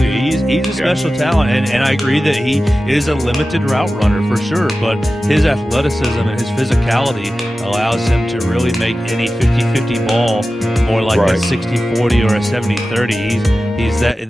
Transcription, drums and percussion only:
0.31 cabasa medium
0.64 finger snap loud
0.64 cabasa soft
0.99 cabasa medium
1.18 cabasa soft
1.32 kick loud
1.32 cabasa soft
1.66 cabasa medium
1.85 cabasa soft
1.99 finger snap medium
1.99 cabasa soft
2.34 cabasa medium
2.53 cabasa soft
2.67 kick loud
2.67 cabasa soft
3.01 cabasa medium
3.20 cabasa soft
3.34 finger snap medium
3.34 cabasa soft
3.69 cabasa medium
3.87 cabasa soft
4.02 kick loud
4.02 cabasa soft
4.36 cabasa medium
4.55 cabasa soft
4.70 finger snap medium
4.70 cabasa soft
5.03 kick medium
5.03 cabasa medium
5.23 cabasa soft
5.37 kick loud
5.37 cabasa soft
5.71 cabasa medium
5.90 cabasa soft
6.04 finger snap medium
6.04 cabasa soft
6.39 cabasa medium
6.58 cabasa soft
6.72 kick loud
6.72 open hi-hat medium
6.72 cabasa soft
6.91 open hi-hat soft
7.06 cabasa medium
7.25 cabasa soft
7.39 finger snap medium
7.39 cabasa soft
7.58 open hi-hat soft
7.73 open hi-hat soft
7.73 cabasa medium
7.92 open hi-hat soft
7.92 cabasa soft
8.07 kick loud
8.07 open hi-hat soft
8.07 cabasa soft
8.41 cabasa medium
8.59 open hi-hat soft
8.59 cabasa soft
8.69 open hi-hat soft
8.74 finger snap medium
8.74 open hi-hat medium
8.74 cabasa soft
8.80 open hi-hat soft
9.08 open hi-hat soft
9.08 cabasa medium
9.27 open hi-hat soft
9.27 cabasa soft
9.41 kick loud
9.41 open hi-hat medium
9.41 cabasa soft
9.60 open hi-hat soft
9.76 cabasa medium
9.95 cabasa soft
10.09 finger snap medium
10.09 cabasa soft
10.28 open hi-hat medium
10.43 open hi-hat soft
10.43 cabasa medium
10.61 open hi-hat soft
10.61 cabasa soft
10.76 kick loud
10.76 open hi-hat medium
10.76 cabasa soft
11.10 cabasa medium
11.28 open hi-hat soft
11.28 cabasa soft
11.43 finger snap loud
11.43 open hi-hat medium
11.43 cabasa soft
11.76 open hi-hat soft
11.95 open hi-hat soft
11.95 cabasa soft
12.10 kick loud
12.10 open hi-hat medium
12.10 cabasa soft
12.29 open hi-hat soft
12.44 cabasa medium
12.63 cabasa soft
12.77 finger snap medium
12.77 cabasa soft
12.96 open hi-hat medium
13.11 open hi-hat soft
13.11 cabasa medium
13.30 open hi-hat soft
13.30 cabasa soft
13.45 kick loud
13.45 open hi-hat medium
13.45 cabasa soft
13.97 open hi-hat soft
13.97 cabasa soft

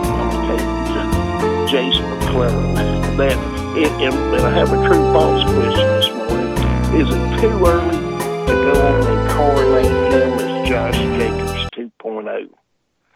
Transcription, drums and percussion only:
0.04 kick medium
0.04 closed hi-hat medium
0.04 shaker medium
0.31 closed hi-hat soft
0.31 shaker soft
0.58 cross-stick medium
0.58 closed hi-hat soft
0.58 shaker medium
0.85 closed hi-hat soft
0.85 shaker soft
1.12 kick medium
1.12 closed hi-hat medium
1.12 shaker medium
1.39 cross-stick medium
1.39 closed hi-hat soft
1.39 shaker soft
1.67 closed hi-hat soft
1.67 shaker medium
1.94 kick soft
1.94 closed hi-hat soft
1.94 shaker soft
2.21 kick medium
2.21 cross-stick medium
2.21 closed hi-hat medium
2.21 shaker medium
2.48 closed hi-hat soft
2.48 shaker soft
2.75 closed hi-hat soft
2.75 shaker medium
3.03 cross-stick medium
3.03 closed hi-hat soft
3.03 shaker soft
3.30 kick medium
3.30 closed hi-hat medium
3.30 shaker medium
3.57 closed hi-hat soft
3.57 shaker soft
3.84 cross-stick medium
3.84 closed hi-hat soft
3.84 shaker medium
4.11 closed hi-hat soft
4.11 shaker soft
4.38 kick medium
4.38 closed hi-hat medium
4.38 shaker medium
4.66 closed hi-hat soft
4.66 shaker soft
4.93 cross-stick medium
4.93 closed hi-hat soft
4.93 shaker medium
5.20 closed hi-hat soft
5.20 shaker soft
5.47 kick medium
5.47 closed hi-hat medium
5.47 shaker medium
5.75 cross-stick medium
5.75 closed hi-hat soft
5.75 shaker soft
6.02 closed hi-hat soft
6.02 shaker medium
6.29 kick soft
6.29 closed hi-hat soft
6.29 shaker soft
6.56 kick medium
6.56 cross-stick medium
6.56 closed hi-hat medium
6.56 shaker medium
6.83 closed hi-hat soft
6.83 shaker soft
7.11 closed hi-hat soft
7.11 shaker medium
7.38 cross-stick medium
7.38 closed hi-hat soft
7.38 shaker soft
7.65 kick medium
7.65 closed hi-hat medium
7.65 shaker medium
7.92 closed hi-hat soft
7.92 shaker soft
8.20 cross-stick medium
8.20 closed hi-hat soft
8.20 shaker medium
8.47 kick soft
8.47 closed hi-hat soft
8.47 shaker soft
8.74 kick medium
8.74 closed hi-hat medium
8.74 shaker medium
9.01 closed hi-hat soft
9.01 shaker soft
9.29 cross-stick medium
9.29 closed hi-hat soft
9.29 shaker medium
9.56 closed hi-hat soft
9.56 shaker soft
9.83 kick medium
9.83 closed hi-hat medium
9.83 shaker medium
10.11 cross-stick medium
10.11 closed hi-hat soft
10.11 shaker soft
10.38 closed hi-hat soft
10.38 shaker medium
10.65 kick medium
10.65 closed hi-hat soft
10.65 shaker soft
10.93 kick medium
10.93 cross-stick medium
10.93 closed hi-hat medium
10.93 shaker medium
11.20 closed hi-hat soft
11.20 shaker soft
11.47 closed hi-hat soft
11.47 shaker medium

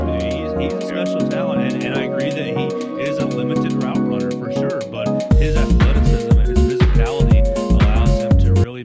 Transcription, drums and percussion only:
0.20 closed hi-hat soft
0.31 closed hi-hat medium
0.70 closed hi-hat soft
0.81 closed hi-hat medium
1.06 closed hi-hat soft
1.20 closed hi-hat medium
1.31 closed hi-hat medium
1.70 closed hi-hat soft
1.81 closed hi-hat medium
1.95 closed hi-hat soft
2.20 closed hi-hat soft
2.31 closed hi-hat medium
2.70 closed hi-hat soft
2.81 closed hi-hat medium
3.06 closed hi-hat soft
3.20 closed hi-hat medium
3.31 closed hi-hat medium
3.56 closed hi-hat soft
3.70 closed hi-hat medium
3.81 closed hi-hat medium
3.95 closed hi-hat soft
4.20 closed hi-hat medium
4.31 closed hi-hat medium
4.56 closed hi-hat soft
4.70 closed hi-hat medium
4.81 closed hi-hat medium
5.06 closed hi-hat medium
5.20 closed hi-hat medium
5.31 kick loud
5.31 closed hi-hat medium
5.31 crash loud
5.31 shaker medium
5.45 closed hi-hat soft
5.45 shaker soft
5.56 open hi-hat loud
5.56 shaker medium
5.70 closed hi-hat medium
5.70 shaker soft
5.81 kick loud
5.81 clap loud
5.81 closed hi-hat medium
5.81 shaker medium
5.95 shaker soft
6.06 open hi-hat medium
6.06 shaker loud
6.20 closed hi-hat medium
6.20 shaker soft
6.31 kick loud
6.31 closed hi-hat medium
6.31 shaker medium
6.45 shaker soft
6.56 open hi-hat loud
6.56 shaker medium
6.70 closed hi-hat medium
6.70 shaker soft
6.81 kick loud
6.81 clap loud
6.81 closed hi-hat medium
6.81 shaker medium
6.95 closed hi-hat soft
6.95 shaker soft
7.06 open hi-hat medium
7.06 shaker loud
7.19 closed hi-hat medium
7.19 shaker soft
7.30 kick loud
7.30 closed hi-hat medium
7.30 shaker medium
7.45 closed hi-hat soft
7.45 shaker soft
7.56 open hi-hat loud
7.56 shaker loud
7.70 closed hi-hat medium
7.70 shaker soft
7.81 kick loud
7.81 clap loud
7.81 closed hi-hat medium
7.81 shaker medium
7.96 shaker soft
8.06 open hi-hat loud
8.06 shaker medium
8.20 closed hi-hat medium
8.20 shaker soft
8.31 kick loud
8.31 closed hi-hat medium
8.31 shaker medium
8.44 shaker soft
8.56 open hi-hat loud
8.56 shaker loud

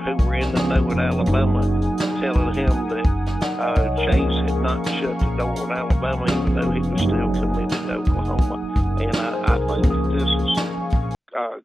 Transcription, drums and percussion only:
0.19 kick medium
0.19 closed hi-hat medium
0.41 snare soft
0.41 closed hi-hat soft
0.55 snare loud
0.55 closed hi-hat medium
0.76 kick medium
0.89 closed hi-hat medium
1.11 closed hi-hat medium
1.26 closed hi-hat medium
1.62 closed hi-hat medium
1.82 closed hi-hat medium
1.97 snare loud
1.97 closed hi-hat medium
2.33 kick medium
2.33 closed hi-hat medium
2.53 closed hi-hat medium
2.68 kick medium
2.68 closed hi-hat loud
2.89 closed hi-hat soft
3.04 kick medium
3.04 closed hi-hat medium
3.26 snare soft
3.26 closed hi-hat medium
3.40 snare loud
3.40 closed hi-hat medium
3.60 closed hi-hat soft
3.75 kick loud
3.75 closed hi-hat medium
3.97 closed hi-hat medium
4.12 kick loud
4.12 closed hi-hat medium
4.32 closed hi-hat soft
4.48 closed hi-hat medium
4.68 closed hi-hat soft
4.84 snare loud
4.84 closed hi-hat medium
5.03 closed hi-hat soft
5.19 kick medium
5.19 closed hi-hat medium
5.39 closed hi-hat soft
5.56 closed hi-hat medium
5.75 closed hi-hat soft
5.90 kick medium
5.90 closed hi-hat medium
6.12 closed hi-hat soft
6.27 snare loud
6.27 closed hi-hat medium
6.46 kick medium
6.46 closed hi-hat soft
6.62 closed hi-hat medium
6.83 closed hi-hat medium
6.97 closed hi-hat medium
7.34 closed hi-hat medium
7.53 closed hi-hat medium
7.69 snare loud
7.69 closed hi-hat medium
7.89 closed hi-hat soft
8.05 kick medium
8.05 closed hi-hat medium
8.25 closed hi-hat medium
8.39 kick loud
8.39 closed hi-hat medium
8.76 kick medium
8.76 closed hi-hat medium
8.97 closed hi-hat soft
9.12 snare loud
9.12 closed hi-hat medium
9.32 closed hi-hat soft
9.47 kick loud
9.47 closed hi-hat medium
9.68 closed hi-hat medium
9.83 kick loud
9.83 closed hi-hat medium
10.04 closed hi-hat soft
10.19 closed hi-hat medium
10.39 closed hi-hat soft
10.54 snare loud
10.54 closed hi-hat medium
10.90 kick medium
10.90 closed hi-hat medium
11.10 closed hi-hat medium

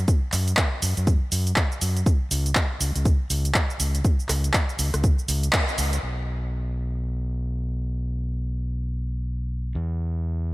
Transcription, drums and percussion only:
0.08 kick loud
0.08 closed hi-hat medium
0.08 cabasa soft
0.32 clap soft
0.32 open hi-hat loud
0.32 cabasa medium
0.48 closed hi-hat medium
0.48 cabasa soft
0.57 kick loud
0.57 clap loud
0.57 closed hi-hat soft
0.57 cabasa soft
0.82 open hi-hat loud
0.82 cabasa medium
0.97 closed hi-hat medium
0.97 cabasa soft
1.07 kick loud
1.07 closed hi-hat soft
1.07 cabasa soft
1.32 open hi-hat loud
1.32 cabasa medium
1.47 closed hi-hat medium
1.47 cabasa soft
1.56 kick loud
1.56 clap loud
1.56 closed hi-hat medium
1.56 cabasa soft
1.72 cabasa soft
1.81 open hi-hat loud
1.81 cabasa medium
1.97 closed hi-hat medium
1.97 cabasa soft
2.06 kick loud
2.06 closed hi-hat medium
2.06 cabasa soft
2.31 open hi-hat loud
2.31 cabasa medium
2.46 closed hi-hat medium
2.46 cabasa soft
2.55 kick loud
2.55 clap loud
2.55 closed hi-hat medium
2.55 cabasa soft
2.81 open hi-hat loud
2.81 cabasa medium
2.96 closed hi-hat medium
2.96 cabasa soft
3.05 kick loud
3.05 closed hi-hat medium
3.05 cabasa soft
3.30 open hi-hat loud
3.30 cabasa medium
3.45 closed hi-hat medium
3.45 cabasa soft
3.54 kick loud
3.54 clap loud
3.54 closed hi-hat medium
3.54 cabasa soft
3.70 cabasa soft
3.80 open hi-hat loud
3.80 cabasa medium
3.95 closed hi-hat medium
3.95 cabasa soft
4.05 kick loud
4.05 closed hi-hat medium
4.05 cabasa soft
4.20 cabasa soft
4.29 cross-stick medium
4.29 clap soft
4.29 open hi-hat loud
4.29 cabasa medium
4.44 closed hi-hat medium
4.44 cabasa soft
4.53 kick loud
4.53 clap loud
4.53 closed hi-hat medium
4.53 cabasa soft
4.69 cabasa soft
4.79 open hi-hat loud
4.79 cabasa medium
4.94 cross-stick medium
4.94 closed hi-hat medium
4.94 cabasa soft
5.04 kick loud
5.04 closed hi-hat medium
5.04 cabasa soft
5.19 cabasa soft
5.28 open hi-hat loud
5.28 cabasa medium
5.43 closed hi-hat medium
5.43 cabasa soft
5.53 kick loud
5.53 clap loud
5.53 closed hi-hat medium
5.53 cabasa soft
5.68 cabasa soft
5.78 open hi-hat loud
5.78 cabasa medium
5.93 closed hi-hat medium
5.93 cabasa soft

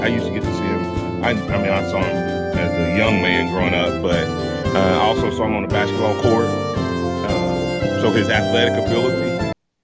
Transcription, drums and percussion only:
0.03 snare soft
0.17 snare medium
0.43 concert bass drum medium
0.43 snare medium
0.82 snare soft
0.96 concert bass drum medium
0.96 snare medium
1.22 snare medium
1.36 snare medium
1.48 concert bass drum medium
1.48 crash soft
1.75 snare medium
2.01 concert bass drum medium
2.01 snare medium
2.14 snare soft
2.27 snare medium
2.53 concert bass drum medium
2.53 snare medium
2.93 snare soft
3.06 concert bass drum medium
3.06 snare medium
3.32 snare medium
3.46 snare medium
3.59 concert bass drum medium
3.85 snare medium
4.12 concert bass drum medium
4.12 snare medium
4.25 snare soft
4.38 snare medium
4.64 concert bass drum medium
4.64 snare medium
5.17 concert bass drum medium
5.17 snare medium
5.70 concert bass drum medium
5.70 crash medium
5.96 snare medium
6.23 concert bass drum medium
6.23 snare medium
6.36 snare medium
6.49 snare medium
6.75 concert bass drum medium
6.75 snare medium
7.15 snare medium
7.28 concert bass drum medium
7.28 snare medium
7.55 snare medium
7.68 snare medium
7.81 concert bass drum medium
8.08 snare medium
8.34 concert bass drum medium
8.34 snare medium
8.47 snare medium
8.60 snare medium
8.86 concert bass drum medium
8.86 snare medium
9.26 snare medium
9.39 concert bass drum medium
9.39 snare medium

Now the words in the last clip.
I used to get to see him. I I mean I saw him as a young man growing up, but uh, I also saw him on the basketball court. Uh, so his athletic ability